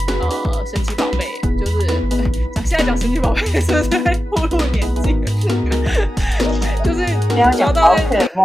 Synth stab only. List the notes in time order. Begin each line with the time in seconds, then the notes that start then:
0.08 C#4 D#4 F#4 G#4 B4
0.30 C#4 D#4 F#4 G#4 B4
0.98 C#4 D#4 F#4 G#4 B4
1.43 B3 D#4 E4 G#4 B4
1.88 B3 D#4 E4 G#4 B4
2.11 B3 D#4 E4 G#4 B4
2.79 B3 D#4 E4 G#4 B4
3.24 B3 D#4 E4 G#4 B4
3.69 B3 D#4 E4 G#4 B4
3.91 B3 D#4 E4 G#4 B4
4.51 B3 D#4 E4 G#4 B4
4.82 B3 D#4 E4 G#4 B4
4.96 B3 D#4 E4 G#4 B4
5.04 B3 D#4 F#4 G#4 A#4
5.49 B3 D#4 F#4 G#4 A#4
5.72 B3 D#4 F#4 G#4 A#4
6.40 B3 D#4 F#4 G#4 A#4
6.85 B3 D#4 F#4 G#4 A#4
7.30 B3 D#4 F#4 G#4 A#4
7.52 B3 D#4 F#4 G#4 A#4
8.20 B3 D#4 F#4 G#4 A#4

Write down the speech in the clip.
呃神奇宝贝，就是讲现在讲神奇宝贝 是不是在步入年纪？就是你要抓到那个